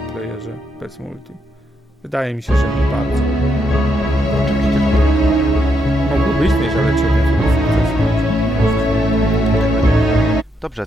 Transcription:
2.48 C#2 E3 C#4 E4 G#4 C#5 E5, taiko
2.79 C#2 E4 G#4
3.09 C#2 G#3 B3 F#4 G#4
3.40 C#3
3.57 A3
3.70 C#2 G#3 E4 G#4 C#5
4.02 C#2 E4 G#4
4.31 C#2 C#3 F#4 G#4
4.62 C#2 E4 G#4
4.93 C#2 D#4 G#4 C#5, taiko
5.23 C#2 E3 G#4
5.55 C#2 C#4 F#4 G#4
5.85 C#3 E4
6.15 C#2 E4 G#4 C#5
6.46 C#2 E4 G#4 A4
6.77 C#2 C#3 G#4
7.07 C#2 E4 G#4
7.38 A1 A2 E3 A3 C#4 D#4 F#4 A4 C#5 E5, taiko
7.69 A1 A2 E3 A4
7.99 A1 A2 C#4 E4 A4
8.30 A3
8.47 B3
8.60 A1 A2 A3 A4 C#5
8.91 A1 A2 E4 A4
9.21 A1 A3 F#4 A4
9.53 A1 A2 E4 A4 C#5
9.83 A1 A2 D#4 F#4 A4 C#5, taiko
10.13 A1 A2 E3 A3 G#4

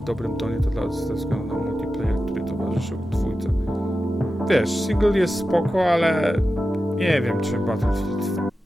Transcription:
Already playing: C2 G2 D3 A5
0.06 closed hi-hat
0.23 C4 D4 E4 A4 A#4, closed hi-hat
0.43 closed hi-hat
0.59 kick, closed hi-hat
0.78 C4 D4 E4 A4 A#4, closed hi-hat
0.96 closed hi-hat
1.15 closed hi-hat
1.32 snare, closed hi-hat
1.50 C4 D4 E4 A4 A#4, closed hi-hat
1.68 closed hi-hat
2.03 F2 G3 A3 C4 E4 F4 G4 A4, kick, closed hi-hat
2.23 closed hi-hat
2.40 closed hi-hat
2.58 G3 C4 E4 F4 A4, closed hi-hat
2.77 snare, closed hi-hat
2.95 closed hi-hat
3.12 G3 C4 E4 F4 A4, kick, closed hi-hat
3.31 closed hi-hat
3.49 kick, closed hi-hat
3.67 G3 C4 E4 F4 A4, snare, closed hi-hat
3.85 closed hi-hat
4.04 closed hi-hat
4.21 snare, closed hi-hat
4.39 G3 C4 E4 F4 A4, closed hi-hat
4.57 closed hi-hat
4.92 G2 G3 A#3 D4 E4 A4, kick, closed hi-hat
5.12 closed hi-hat
5.29 closed hi-hat
5.48 G3 A#3 D4 E4 A4, closed hi-hat
5.65 snare, closed hi-hat
5.84 closed hi-hat
6.01 G3 A#3 D4 E4 A4, closed hi-hat
6.20 closed hi-hat
6.37 kick, closed hi-hat
6.56 G3 A#3 D4 E4 A4, closed hi-hat
6.74 closed hi-hat
6.93 closed hi-hat
7.10 snare, closed hi-hat
7.28 G3 B3 D4 F4 B4, closed hi-hat
7.46 F3 B3 G4, closed hi-hat
7.82 G3 B3 D4 F4 B4, kick, closed hi-hat
8.01 closed hi-hat
8.18 closed hi-hat
8.37 G3 B3 D4 F4 B4, closed hi-hat

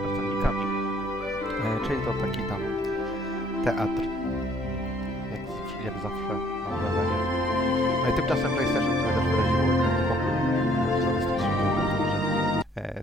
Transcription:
Already playing: G2 D3 G3 D4 G4 B4 G5
0.07 D6
0.25 G3 B5
0.45 G5
0.62 D4 D5
0.83 G5
1.01 G4 B5
1.21 B4 D5 D6
1.41 D4 A4 C5 B5
1.60 G4 B4 G5
1.78 C2 G3 F4 A4 C5 E5
1.99 E5
2.18 G2 G5
2.36 C6
2.56 G3 E4 G4 G5
2.76 E5
2.96 E4 C5
3.16 E5
3.35 C4 E4 G5
3.39 G4
3.56 C6
3.78 E4 G5
3.98 E5
4.19 C2 G3 C4 C5
4.39 E5
4.61 G2 G5
4.82 C6
5.04 G3 G5
5.24 E5
5.46 F3 F4 G4 C5 F5
5.67 E5
5.86 G3 G4 G5
6.09 C6
6.27 E4 G5
6.47 E5
6.67 F1 F2 F3 A3 C4 F4 A4 C5 A5 A6
6.89 F3 C4 A4
7.07 A3 C4 F4 C5 C6
7.27 F3 C4 A4
7.48 A3 F4
7.67 F3 C4 A4
7.87 A3 F4
8.07 F3 C4 A4
8.25 A3 D4 D5 D6
8.30 A3 F4
8.46 F3 C4 A4
8.65 A3 F4
8.84 F3 C4 A4
9.03 F2 A3 C4 F4 C5 C6
9.23 F3 C4 A4
9.42 A3 F4
9.62 F3 C4 A4
9.81 A3 A#3 C4 F4 A#4 A#5
10.02 F3 C4 A4
10.20 D#3 A3 D#4 F4 D#5
10.24 F4
10.41 F3 C4 A4
10.57 A3 F4 F5
10.62 F3 A3 F4
10.83 F3 C4 A4
11.02 A3 F4
11.20 F3 C4 A4
11.36 G1 G2 D#3 G3 A#3 F4 G4 D#5 G5 A#6
11.58 F3 G3 D#4 G4 A#4
11.74 D#3 A#3 F4 A#4 A#5
11.78 F4 G4
11.97 F3 G3 D#4 G4
12.15 D#3 A#3 F4 G4
12.35 F3 G3 D#4 G4 A#4
12.54 D#3 A#3 F4 G4

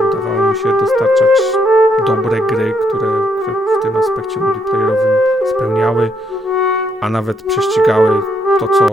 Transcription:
0.01 G4
0.14 F#4
0.37 G4
0.51 F#4
0.63 G4
0.88 C5
0.95 A#4
1.03 C5
1.39 F#4
1.53 G4
1.65 A4
1.89 A4
2.01 G4
2.14 F#4 G4
2.19 F#4
2.28 A4
2.40 G4
2.53 A#4
2.78 A4
2.92 G4
3.41 F#4
3.54 G4
3.66 A4
3.74 G4
3.79 A4
3.92 A4
4.06 G4
4.17 F#4
4.40 G4
4.52 F#4
4.64 G4
4.88 C5
5.41 F#4
5.54 G4
5.67 A4
5.93 A4
6.29 F#4
6.42 F#4
7.44 F#4
7.57 G4
7.71 A4
7.93 A4
8.07 G4
8.20 F#4
8.45 G4
8.57 F#4
8.68 G4

